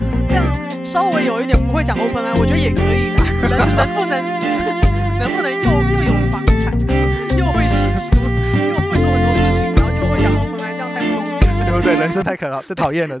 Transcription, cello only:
0.00 0.32 C4 medium
0.31 0.73 D4 medium
0.72 1.56 C4 medium
1.54 1.95 A#3 medium
1.95 2.73 C4 loud
2.78 3.62 G4 loud
3.60 5.26 F4 loud
5.25 6.48 G4 loud
6.48 6.67 A4 loud
6.90 7.33 G4 loud
7.31 8.12 F4 medium
8.13 8.96 G4 loud
8.95 9.76 F4 loud
9.77 10.55 D4 loud
10.59 11.42 D4 loud
11.41 11.82 F4 loud
11.82 12.21 F4 loud

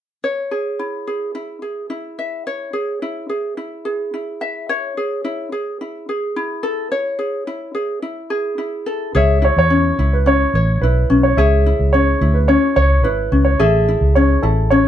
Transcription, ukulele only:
0.24 2.18 C#5 medium
0.51 1.07 G#4 soft
0.79 1.35 E4 soft
1.07 1.34 G#4 soft
1.35 1.62 E4 soft
1.62 1.89 G#4 soft
1.90 2.73 E4 soft
2.19 2.46 E5 medium
2.47 4.69 C#5 medium
2.73 3.02 G#4 soft
3.02 3.29 E4 soft
3.29 3.57 G#4 soft
3.57 4.13 E4 soft
3.85 4.97 G#4 soft
4.14 4.97 E4 soft
4.41 4.69 E5 medium
4.69 6.92 C#5 medium
4.97 5.24 G#4 soft
5.25 5.52 E4 medium
5.52 5.81 G#4 soft
5.81 6.09 E4 soft
6.09 7.18 G#4 soft
6.36 7.47 E4 soft
6.63 6.91 A4 medium
6.92 8.86 C#5 medium
7.19 7.47 G#4 soft
7.47 7.74 E4 medium
7.75 8.02 G#4 soft
8.02 8.58 E4 soft
8.30 9.15 G#4 soft
8.58 9.14 E4 medium
8.86 9.15 A4 medium
9.15 9.42 G#4 medium
9.15 10.55 C#5 medium
9.42 9.99 E4 soft
9.70 10.26 C#4 medium
9.99 10.83 E4 medium
10.26 11.09 C#4 medium
10.55 11.39 C#5 medium
10.83 11.66 E4 soft
11.10 11.94 C#4 medium
11.38 13.59 G#4 medium
11.38 12.76 C#5 medium
11.66 12.21 E4 soft
11.94 12.48 C#4 medium
12.21 13.04 E4 medium
12.48 13.32 C#4 medium
12.76 13.60 C#5 medium
13.04 13.88 E4 medium
13.32 14.16 C#4 soft
13.60 14.88 G#4 medium
13.60 14.88 A4 medium
13.88 14.42 E4 soft
14.16 14.71 C#4 medium
14.43 14.88 E4 medium
14.71 14.88 C#4 medium

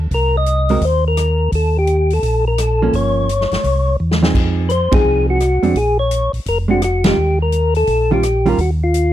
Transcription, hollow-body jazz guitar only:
0.70 0.81 G#3 medium
0.70 0.81 C4 medium
0.70 0.82 F#4 medium
0.70 0.82 A#4 medium
2.82 3.27 F3 medium
2.82 3.27 A#3 medium
2.82 3.28 C#4 medium
4.23 4.68 F3 medium
4.23 4.68 C4 medium
4.23 4.68 D#4 medium
4.23 4.68 G#4 medium
4.92 5.38 F3 medium
4.92 5.38 C4 medium
4.92 5.38 D#4 medium
4.92 5.38 G#4 medium
5.63 5.74 G#3 medium
5.63 5.75 C4 medium
5.63 5.75 D4 medium
6.68 6.80 G#3 medium
6.68 6.81 C4 medium
6.68 6.81 D4 medium
7.05 7.16 D#3 medium
7.05 7.16 G3 medium
7.05 7.16 C#4 medium
7.05 7.16 F4 medium
8.11 8.22 D#3 medium
8.11 8.22 G3 medium
8.11 8.23 C#4 medium
8.11 8.23 F4 medium
8.46 8.57 D#3 medium
8.46 8.57 G3 medium
8.46 8.57 C#4 medium
8.46 8.58 F4 medium

